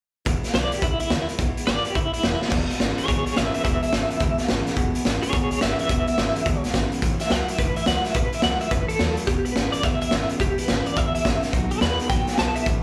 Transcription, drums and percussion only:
0.26 kick, closed hi-hat
0.44 snare, closed hi-hat
0.54 snare, closed hi-hat
0.72 closed hi-hat
0.82 kick, closed hi-hat
1.00 closed hi-hat
1.10 snare, closed hi-hat
1.29 closed hi-hat
1.39 kick, closed hi-hat
1.57 closed hi-hat
1.67 snare, closed hi-hat
1.85 closed hi-hat
1.95 kick, closed hi-hat
2.14 closed hi-hat
2.23 snare, closed hi-hat
2.42 snare
2.49 kick, snare, crash
2.70 closed hi-hat
2.80 snare, closed hi-hat
2.98 closed hi-hat
3.08 kick, closed hi-hat
3.26 closed hi-hat
3.36 snare, closed hi-hat
3.54 closed hi-hat
3.65 kick, closed hi-hat
3.83 closed hi-hat
3.93 snare, closed hi-hat
4.11 closed hi-hat
4.20 kick, closed hi-hat
4.38 snare, closed hi-hat
4.49 snare, closed hi-hat
4.67 snare, closed hi-hat
4.77 kick, closed hi-hat
4.95 closed hi-hat
5.05 snare, closed hi-hat
5.23 closed hi-hat
5.33 kick, closed hi-hat
5.51 closed hi-hat
5.61 snare, closed hi-hat
5.79 closed hi-hat
5.89 kick, closed hi-hat
6.07 closed hi-hat
6.18 snare, closed hi-hat
6.36 closed hi-hat
6.46 kick, closed hi-hat
6.64 snare, closed hi-hat
6.74 kick, snare, closed hi-hat
6.92 closed hi-hat
7.02 kick, closed hi-hat
7.20 snare, closed hi-hat
7.30 snare, closed hi-hat
7.48 closed hi-hat
7.58 kick, closed hi-hat
7.76 closed hi-hat
7.86 snare, closed hi-hat
8.05 snare, closed hi-hat
8.14 kick, closed hi-hat
8.33 closed hi-hat
8.42 snare, closed hi-hat
8.61 closed hi-hat
8.71 kick, closed hi-hat
8.89 closed hi-hat
8.99 snare, closed hi-hat
9.17 closed hi-hat
9.27 kick, closed hi-hat
9.45 closed hi-hat
9.56 snare, closed hi-hat
9.73 closed hi-hat
9.83 kick, snare, closed hi-hat
10.01 closed hi-hat
10.11 snare, closed hi-hat
10.29 closed hi-hat
10.40 kick, closed hi-hat
10.58 closed hi-hat
10.68 snare, closed hi-hat
10.86 closed hi-hat
10.97 kick, closed hi-hat
11.15 closed hi-hat
11.25 kick, snare, closed hi-hat
11.43 snare, closed hi-hat
11.53 kick, closed hi-hat
11.71 closed hi-hat
11.81 snare, closed hi-hat
11.99 closed hi-hat
12.10 kick, snare, closed hi-hat
12.27 snare, closed hi-hat
12.38 snare, closed hi-hat
12.56 closed hi-hat
12.66 kick, closed hi-hat

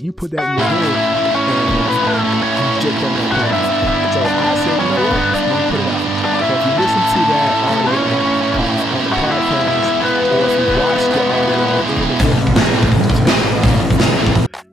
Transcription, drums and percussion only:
12.19 kick, open hi-hat
12.47 kick
12.56 snare, open hi-hat
12.83 kick
12.92 kick, open hi-hat
13.10 kick
13.27 snare, open hi-hat
13.63 kick, open hi-hat
13.90 kick
13.99 snare, open hi-hat
14.26 kick
14.35 kick, open hi-hat

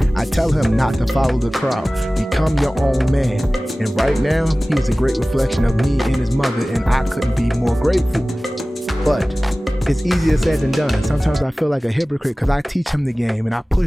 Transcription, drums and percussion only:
0.02 kick, high bongo, low conga, shaker
0.19 shaker
0.32 kick, mid tom, open hi-hat, high bongo, shaker
0.49 mid tom, shaker
0.63 kick, low conga, shaker
0.79 mid tom, shaker
0.94 kick, low bongo, shaker
1.09 cross-stick, shaker
1.24 kick, high bongo, shaker
1.41 shaker
1.55 cross-stick, clap, shaker
1.71 low bongo, shaker
1.86 kick, low conga, shaker
2.01 shaker
2.16 high bongo, low bongo, shaker
2.32 cross-stick, low bongo, shaker
2.47 kick, high bongo, low conga, shaker
2.63 shaker
2.77 kick, high bongo, shaker
2.94 shaker
3.07 kick, low conga, shaker
3.23 mid tom, shaker
3.39 low bongo, shaker
3.54 cross-stick, shaker
3.69 high bongo, shaker
3.86 shaker
4.00 clap, shaker
4.16 low bongo, shaker
4.30 kick, low conga, shaker
4.46 shaker
4.61 high bongo, low bongo, shaker
4.77 cross-stick, low bongo, shaker
4.92 kick, high bongo, low conga, shaker
5.08 shaker
5.22 kick, high bongo, shaker
5.39 shaker
5.52 kick, low conga, shaker
5.68 mid tom, shaker
5.83 kick, low bongo, shaker
5.99 cross-stick, shaker
6.14 kick, cross-stick, high bongo, shaker
6.31 shaker
6.45 cross-stick, clap, shaker
6.61 low bongo, shaker
6.76 kick, low conga, shaker
6.92 shaker
7.06 high bongo, low bongo, shaker
7.22 cross-stick, low bongo, shaker
7.37 kick, high bongo, low conga, shaker
7.54 shaker
7.67 kick, high bongo, shaker
7.84 shaker
7.98 kick, low conga, shaker
8.14 mid tom, shaker
8.29 low bongo, shaker
8.44 cross-stick, shaker
8.59 high bongo, shaker
8.76 shaker
8.90 clap, shaker
9.05 low bongo, shaker
9.20 kick, low conga, shaker
9.36 shaker
9.51 high bongo, low bongo, shaker
9.67 cross-stick, low bongo, shaker
9.81 kick, high bongo, low conga, shaker
9.98 shaker
10.12 kick, cross-stick, clap, mid tom, open hi-hat, high bongo, shaker
10.28 mid tom, shaker
10.42 kick, snare, low conga, shaker
10.59 shaker
10.73 snare, low bongo, shaker
10.89 snare, shaker
11.04 kick, mid tom, high bongo, shaker
11.21 shaker
11.35 floor tom, shaker

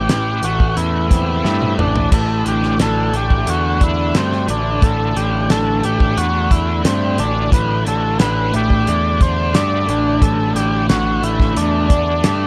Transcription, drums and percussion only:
0.09 snare, closed hi-hat
0.43 closed hi-hat
0.60 kick
0.77 closed hi-hat
1.11 kick, closed hi-hat
1.45 snare
1.62 high tom
1.79 mid tom
1.96 floor tom
2.12 kick, closed hi-hat, crash
2.46 closed hi-hat
2.63 snare
2.79 snare, closed hi-hat
3.14 closed hi-hat
3.30 kick
3.47 closed hi-hat
3.81 kick, closed hi-hat
4.15 snare, closed hi-hat
4.32 snare
4.48 closed hi-hat
4.82 kick, closed hi-hat
5.17 closed hi-hat
5.50 snare, closed hi-hat
5.83 closed hi-hat
6.00 kick
6.17 closed hi-hat
6.51 kick, closed hi-hat
6.85 snare, closed hi-hat
7.18 closed hi-hat
7.52 kick, closed hi-hat
7.87 closed hi-hat
8.19 snare, closed hi-hat
8.54 closed hi-hat
8.70 kick
8.87 closed hi-hat
9.21 kick, closed hi-hat
9.54 snare, closed hi-hat
9.89 closed hi-hat
10.22 kick, closed hi-hat
10.56 snare, closed hi-hat
10.89 snare, closed hi-hat
11.23 closed hi-hat
11.40 kick, snare
11.57 closed hi-hat
11.90 kick, closed hi-hat
12.24 snare, closed hi-hat

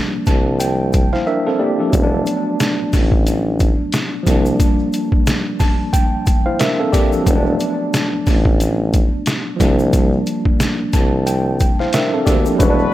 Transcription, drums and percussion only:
0.26 kick, closed hi-hat, shaker
0.60 closed hi-hat, shaker
0.93 kick, closed hi-hat, shaker
1.13 snare
1.93 kick, closed hi-hat, shaker
2.26 closed hi-hat, shaker
2.60 snare, closed hi-hat, shaker
2.93 kick, open hi-hat, shaker
3.12 kick
3.27 closed hi-hat, shaker
3.60 kick, closed hi-hat, shaker
3.92 snare, closed hi-hat, shaker
4.27 kick, closed hi-hat, shaker
4.46 shaker
4.60 kick, closed hi-hat, shaker
4.93 closed hi-hat, shaker
5.12 kick
5.27 snare, closed hi-hat, shaker
5.60 kick, open hi-hat, shaker
5.93 kick, closed hi-hat, shaker
6.26 kick, closed hi-hat, shaker
6.59 snare, closed hi-hat, shaker
6.93 kick, closed hi-hat, shaker
7.12 shaker
7.27 kick, closed hi-hat, shaker
7.60 closed hi-hat, shaker
7.94 snare, closed hi-hat, shaker
8.26 kick, open hi-hat, shaker
8.45 kick
8.60 closed hi-hat, shaker
8.93 kick, closed hi-hat, shaker
9.26 snare, closed hi-hat, shaker
9.60 kick, closed hi-hat, shaker
9.79 shaker
9.93 kick, closed hi-hat, shaker
10.26 closed hi-hat, shaker
10.45 kick
10.60 snare, closed hi-hat, shaker
10.93 kick, closed hi-hat, shaker
11.27 closed hi-hat, shaker
11.60 kick, closed hi-hat, shaker
11.79 snare
11.93 snare, closed hi-hat, shaker
12.27 kick, closed hi-hat, shaker
12.46 shaker
12.60 kick, closed hi-hat, shaker

